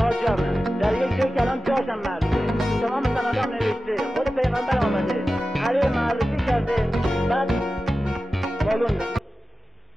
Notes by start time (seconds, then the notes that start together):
Already playing: F#3 C#4 F4 A#4
0.10 F4 F#4 A#4
0.27 F1 A#3
0.37 F#1 F#3 C#4 F4 A#4
0.55 muted clean electric guitar stroke
0.66 A#3
0.82 A#1 F4 F#4 A#4
0.93 F4 F#4 A#4, muted clean electric guitar stroke, muted slap bass stroke
1.11 F#2
1.22 C#4
1.38 F#1 A#3 F4 F#4 A#4
1.49 muted clean electric guitar stroke
1.66 A#3
1.77 C#4
2.04 C#4, muted slap bass stroke
2.21 G#1 F4 F#4 A#4
2.32 G#1 G#3 B3 F#4 A#4, muted clean electric guitar stroke
2.49 A#3
2.60 G#3 B3 F#4 A#4
2.88 muted clean electric guitar stroke
3.04 G#1 B3 F#4 A#4
3.15 B3 F#4 A#4, muted slap bass stroke
3.33 G#2
3.43 C#4
3.60 G#2 B3 F#4 A#4
3.71 muted clean electric guitar stroke
3.99 B3 C#4 F#4 A#4
4.16 D#4
4.26 C#4, muted slap bass stroke
4.44 G#1, muted clean electric guitar stroke
4.54 B3 F#4 A#4
4.72 C2 B3
4.82 C#2 F#3 G#3 C#4 D#4 B4
4.99 muted clean electric guitar stroke
5.10 B3
5.27 F#2 D#4 F#4 B4
5.37 D#4 F#4 B4, muted clean electric guitar stroke, muted slap bass stroke
5.55 C#3
5.65 C#4
5.82 C#2 B3 D#4 F#4 B4
5.93 D#2, muted clean electric guitar stroke
6.10 B3
6.21 C#2 C#4
6.38 B1
6.48 G#1 C#4
6.66 D#4 F#4 B4
6.77 E1, muted clean electric guitar stroke
6.93 F1 A#3 D#4 F#4 B4
7.04 F#1 F#3 C#4 F4 F#4 A4 A#4
7.13 A#4
7.32 muted clean electric guitar stroke
7.49 A#1 A#3 F4 F#4 A#4
7.60 F4 F#4 A#4
7.77 muted slap bass stroke
7.88 C#2 C#4
8.04 F4 F#4 A#4
8.15 muted clean electric guitar stroke, muted slap bass stroke
8.33 F#2
8.43 C#4 F4 F#4 A#4
8.60 G#1 D#4
8.71 C#4, muted slap bass stroke
8.88 F#1, muted clean electric guitar stroke
8.98 F4 F#4 A#4